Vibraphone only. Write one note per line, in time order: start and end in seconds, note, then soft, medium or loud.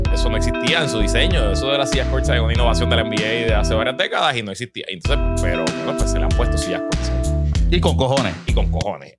0.05 0.50 B3 loud
0.05 0.50 E4 medium
0.05 0.51 G4 medium
0.05 0.51 E5 loud
0.54 0.67 B3 medium
0.54 0.67 E4 medium
0.54 0.68 G4 medium
0.54 0.68 E5 loud
0.68 1.26 B3 medium
0.68 1.27 E4 medium
0.68 1.27 G4 medium
0.68 1.27 E5 loud
1.31 2.33 D4 loud
1.31 2.33 E4 medium
1.31 2.33 A4 medium
1.31 2.33 E5 loud
2.56 3.43 B3 medium
2.56 3.43 E4 medium
2.56 3.43 G4 medium
2.56 3.44 E5 loud
3.48 3.80 B3 medium
3.48 3.80 E4 medium
3.48 3.80 G4 medium
3.48 3.80 E5 loud
5.05 5.50 B3 medium
5.05 5.50 E4 medium
5.05 5.51 G4 medium
5.05 5.51 E5 loud
5.54 5.67 B3 medium
5.54 5.67 E4 medium
5.54 5.68 G4 medium
5.54 5.68 E5 loud
5.68 6.26 B3 medium
5.68 6.27 E4 medium
5.68 6.27 G4 medium
5.68 6.27 E5 loud
6.31 7.33 D4 loud
6.31 7.33 E4 medium
6.31 7.33 A4 medium
6.31 7.33 E5 loud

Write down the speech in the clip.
Eso no existía en su diseño. Eso de las sillas courtside es una innovación de la NBA de hace varias décadas y no existía. Entonces, pero bueno, pues se le han puesto sillas courtside. Y con cojones. Y con cojones.